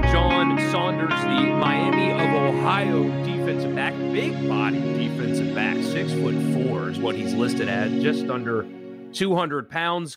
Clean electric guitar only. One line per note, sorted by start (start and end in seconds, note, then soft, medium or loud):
0.03 0.29 C#4 medium
0.30 0.57 C#4 medium
0.57 1.11 D#4 medium
1.11 1.38 F4 medium
1.38 1.65 D#4 medium
1.66 1.92 C#4 medium
1.93 2.18 D#4 medium
2.19 2.46 C#4 medium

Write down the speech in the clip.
John Saunders, the Miami of Ohio defensive back, big body defensive back, six foot four is what he's listed at, just under 200 pounds,